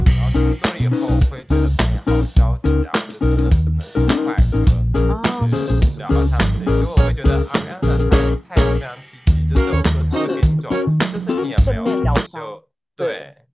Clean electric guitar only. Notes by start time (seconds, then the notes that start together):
0.34 C#4 D#4 A#4
0.64 muted clean electric guitar stroke
0.79 muted clean electric guitar stroke
0.91 C#4 D#4 B4
1.08 C#4 D#4 B4
1.21 muted clean electric guitar stroke
1.37 muted clean electric guitar stroke
1.50 C#4 D#4 A#4
1.66 muted clean electric guitar stroke
1.79 muted clean electric guitar stroke
1.94 muted clean electric guitar stroke
2.07 C#4 D#4 A#4
2.23 muted clean electric guitar stroke
2.64 C#4 D#4 A#4
2.93 muted clean electric guitar stroke
3.09 muted clean electric guitar stroke
3.21 C#4 D#4 A#4
3.37 C#4 D#4 A#4
3.50 muted clean electric guitar stroke
3.67 muted clean electric guitar stroke
3.95 C#4 D#4 A#4
4.08 C#4 D#4 A#4
4.37 muted clean electric guitar stroke
4.52 C#4 D#4 A#4
4.94 C#4 G#4 A#4
5.23 muted clean electric guitar stroke
5.39 muted clean electric guitar stroke
5.52 C#4 G#4 C5
5.68 C#4 G#4 C5
5.81 muted clean electric guitar stroke
5.97 muted clean electric guitar stroke
6.09 C#4 G#4 A#4
6.25 muted clean electric guitar stroke
6.38 muted clean electric guitar stroke
6.55 muted clean electric guitar stroke
6.67 C#4 G#4 A#4
6.83 muted clean electric guitar stroke
7.24 C#4 G#4 A#4
7.54 muted clean electric guitar stroke
7.70 muted clean electric guitar stroke
7.82 C#4 G#4 A#4
7.99 C#4 G#4 A#4
8.11 C#4 G#4 A#4
8.56 C#4 G#4 A#4
9.55 C#4 F#4 A#4
9.84 muted clean electric guitar stroke
10.01 muted clean electric guitar stroke
10.13 C#4 F#4 C5
10.29 C#4 F#4 C5
10.42 muted clean electric guitar stroke
10.59 muted clean electric guitar stroke
10.70 C#4 F#4 A#4
10.87 muted clean electric guitar stroke
11.00 muted clean electric guitar stroke
11.16 muted clean electric guitar stroke
11.29 C#4 F#4 A#4
11.45 muted clean electric guitar stroke
11.86 C4 F#4 A#4
12.15 muted clean electric guitar stroke